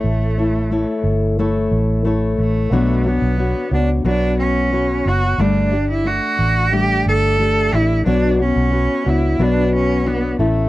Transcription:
X:1
M:4/4
L:1/16
Q:1/4=90
K:Bm
V:1 name="Steel-string acoustic guitar"
[A,EAc]2 [EAc]2 [A,EAc]4 [A,EAc]4 [A,EAc]4 | [B,,F,B,DFc]2 [B,DFc]2 [B,DFc]2 [B,DFc]2 [B,,F,B,Fc]4 [B,Fc]4 | [G,A,DGd]2 [DGd]2 [A,Dd]4 [G,A,DGd]4 [A,DGd]4 | [B,,F,B,DFc]2 [B,Fc]2 [B,Fc]2 [B,DFc]2 [B,,F,B,Fc]4 [B,DFc]2 [A,,A,CEA]2 |]
V:2 name="Cello"
A,6 z8 A,2- | A,2 B,4 D2 D2 C4 F2 | D3 E F4 G2 A4 E2 | D2 C4 E2 D2 C2 B,2 A,2 |]
V:3 name="Fingered electric bass" clef=bass
A,,,4- A,,, z G,,,4 A,,,4 A,,,2 | B,,,3 B,,,2 z C,,2 B,,,6 F,,,2 | G,,,4- G,,, z A,,,4 G,,,4 A,,,2 | B,,,3 B,,,2 z C,,2 B,,,6 A,,,2 |]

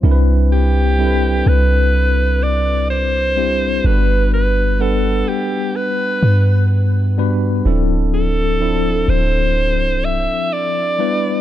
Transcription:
X:1
M:4/4
L:1/16
Q:"Swing 16ths" 1/4=63
K:Clyd
V:1 name="Alto saxophone"
z2 G4 B4 d2 c4 | B2 B2 A2 G2 B4 z4 | z2 A4 c4 e2 d4 |]
V:2 name="Tine electric piano"
[G,CDE_B=B]4 [G,CDEAB]8 z2 [G,CDEG]2 | [G,B,DFAB]4 [G,B,DBf]8 z2 [G,B,DFB]2 | [=F,CDEA]4 [F,CDEA]8 z2 [G,B,DEB]2 |]
V:3 name="808-style bass" clef=bass
C,,6 C,,8- C,,2 | G,,,6 z4 G,,6 | D,,,6 D,,,3 C,,,2 z4 z |]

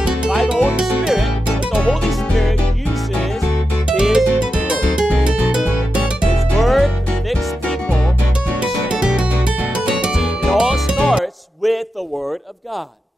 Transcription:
X:1
M:4/4
L:1/8
Q:"Swing" 1/4=214
K:Amix
V:1 name="Steel-string acoustic guitar"
F A2 E2 F2 G- | G z A B c4 | z8 | z3 e d =c2 B |
A ^B2 ^G2 A2 =B- | B z c d e4 | z8 | z3 c2 B2 A |
G F2 A2 B c d- | d3 d2 c2 z |]
V:2 name="Steel-string acoustic guitar"
[D,A,=CFA] z [D,A,CFA] z [D,A,CFA] z [D,A,CFA] z | [E,G,CEA] z [E,G,CEA] z [E,G,CEA] z [E,G,CEA] z | [E,G,DEB] z [E,G,DEB] z [E,G,CEA] z [E,G,CEA] z | [D,A,=CFA] z [D,A,CFA] z [D,A,CFA] z [D,A,CFA] z |
[^D,F,^B,^DA] z [D,F,B,DA] z [D,F,B,DA] z [D,F,B,DA] z | [E,G,CEA] z [E,G,CEA] z [E,G,CEA] z [E,G,CEA] z | [F,DE^A] z [F,DEA] z [F,DEA] z [F,DEA] z | [B,,F,A,DFB] z [B,,F,A,DFB] z [B,,F,A,DFB] z [B,,F,A,DFB] z |
[B,,F,A,DFB] z [B,,F,A,DFB] z [B,,F,A,DFB] z [B,,F,A,DFB] z | [E,B,D^GB] z [E,B,DGB] z [E,B,DGB] z [E,B,DGB] z |]
V:3 name="Steel-string acoustic guitar"
[D,A,=CFA] z [D,A,CFA] z [D,A,CFA] z [D,A,CFA] [CFA] | [C,E,A,CG] z [C,E,A,CG] z [C,E,A,CG] z [C,E,A,CG] [A,CG] | [E,B,DG] z [E,B,DG] z [C,E,A,CG] z [C,E,A,CG] [A,CG] | [D,A,=CFA] z [D,A,CFA] z [D,A,CFA] z [D,A,CFA] [CFA] |
[^D,F,^B,^DA] z [D,F,B,DA] z [D,F,B,DA] z [D,F,B,DA] [B,DA] | [C,E,A,CG] z [C,E,A,CG] z [C,E,A,CG] z [C,E,A,CG] [A,CG] | [E,^A,DF] z [E,A,DF] z [E,A,DF] z [E,A,DF] [A,DF] | [B,,F,A,DF] z [B,,F,A,DF] z [B,,F,A,DF] z [B,,F,A,DF] [A,DF] |
[B,,F,A,DF] z [B,,F,A,DF] z [B,,F,A,DF] z [B,,F,A,DF] [A,DF] | [E,B,D^G] z [E,B,DG] z [E,B,DG] z [E,B,DG] [B,DG] |]
V:4 name="Upright bass" clef=bass
D,,4 A,,,4 | A,,,4 E,,,4 | E,,,4 A,,,4 | D,,4 A,,,4 |
^D,,2 =D,,2 ^B,,,2 =B,,,2 | A,,,4 E,,,4 | F,,,4 D,,4 | B,,,4 F,,,4 |
B,,,4 F,,,4 | E,,2 D,,2 C,,2 B,,,2 |]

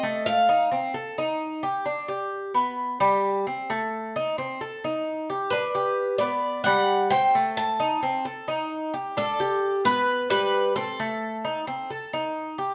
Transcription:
X:1
M:4/4
L:1/8
Q:1/4=131
K:G
V:1 name="Cuban tres"
_e =f3 z4 | z8 | z8 | B3 d2 f2 g- |
g a3 z4 | A3 B2 B2 A- | A6 z2 |]
V:2 name="Cuban tres"
A,2 _E C A E2 G | D G2 B,2 G,2 C | A,2 _E C A E2 G | D G2 B,2 G,2 C |
A,2 _E C A E2 G | D G2 B,2 G,2 C | A,2 _E C A E2 G |]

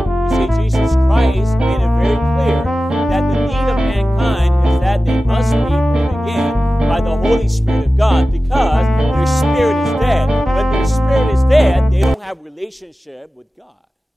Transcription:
X:1
M:4/4
L:1/16
Q:"Swing" 1/4=138
K:F
V:1 name="Clean electric guitar"
z2 [CEA]2 z2 [CEA]2 z2 [CEB]2 z2 [CEB]2 | z2 [B,DA]2 z2 [B,DA]2 z2 [B,DA]2 z2 [B,DA]2 | z2 [CEA]2 z2 [CEA]2 z2 [CEA]2 z2 [CEA]2 | z2 [B,DA]2 z2 [B,DA]2 z2 [B,DA]2 z2 [B,DA]2 |
z2 [CEA]2 z2 [CEA]2 z2 [CEA]2 z2 [CEA]2 | z2 [B,DA]2 z2 [B,DA]2 z2 [B,DA]2 z2 [B,DA]2 | z2 [CEA]2 z2 [CEA]2 z2 [CEA]2 z2 [CEA]2 |]
V:2 name="Trombone"
F4 E2 E4 G,2 A,2 C2 | B,8 C2 D4 D2 | C2 A,2 G,2 F,8 z2 | A,3 C D3 C B,6 A,2- |
A,4 z12 | A,3 C3 D4- D C3 D2 | C4 C6 G,2 A,2 C2 |]
V:3 name="Fingered electric bass" clef=bass
F,,,4 A,,,4 C,,4 A,,,4 | B,,,4 D,,4 F,,4 G,,,4 | F,,,4 A,,,4 C,,4 A,,,4 | B,,,4 D,,4 F,,4 G,,,4 |
F,,,4 A,,,4 C,,4 F,,,4 | B,,,4 D,,4 F,,4 G,,,4 | F,,,4 A,,,4 C,,4 C,,4 |]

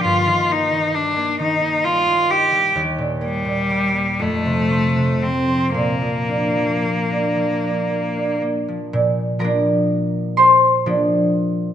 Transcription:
X:1
M:6/8
L:1/16
Q:3/8=41
K:Bb
V:1 name="Cello"
F2 E2 D2 E2 F2 G2 | z2 G,4 A,4 C2 | B,8- B,2 z2 | z12 |]
V:2 name="Harp"
z12 | z12 | z12 | z2 [Bb]4 [cc']6 |]
V:3 name="Harp" clef=bass
[G,,B,] E, B, E, G, B, E, B, G, B, E G, | E,, B,, B, B,, G, B, F,, C, C C, F, C | B,, F, D F, B, D F, D B, D B, F, | B,,2 [F,B,D]6 [F,B,D]4 |]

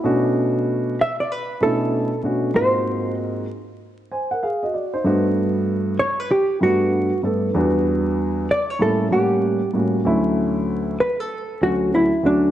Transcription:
X:1
M:4/4
L:1/16
Q:"Swing 16ths" 1/4=96
K:D
V:1 name="Hollow-body jazz guitar"
z6 e d B2 A4 z2 | ^B4 z12 | z6 c B G2 F4 z2 | z6 d c A2 G4 z2 |
z6 B A3 F2 E2 D2 |]
V:2 name="Grand piano"
E z12 z3 | z8 z2 [^B^g] [^Af] [^G^e] [F^d] [F=d] [^DB]- | [^D^B] z12 z3 | z16 |
z16 |]
V:3 name="Grand piano"
[B,,A,CDF]6 z4 [B,,A,CDE]2 z2 [B,,A,CDF]2 | [^G,,^A,^B,^D^EF]6 z8 z2 | [G,,A,B,DF]6 z4 [G,,G,A,B,D]2 z2 [G,,A,B,DA]2 | [E,,G,B,DF]6 z2 [A,,G,_B,CE]2 [A,,G,B,Cf]2 z2 [A,,G,B,CF]2 |
[D,,F,A,CE]6 z4 [D,,F,A,CF]2 z2 [D,,F,A,CF]2 |]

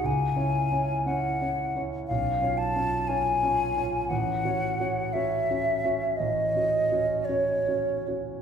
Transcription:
X:1
M:4/4
L:1/16
Q:1/4=58
K:F#dor
V:1 name="Flute"
g4 f3 z ^e2 a2 g4 | f4 e4 d4 c3 z |]
V:2 name="Grand piano"
(3C,,2 [CEc]2 [CEc]2 (3[CEc]2 [CEc]2 [CEc]2 (3B,,,2 [C^Ec]2 [CEc]2 (3[CEc]2 [CEc]2 [CEc]2 | (3A,,,2 [CFc]2 [CFc]2 (3[CFc]2 [CFc]2 [CFc]2 (3A,,,2 [CFc]2 [CFc]2 (3[CFc]2 [CFc]2 [CFc]2 |]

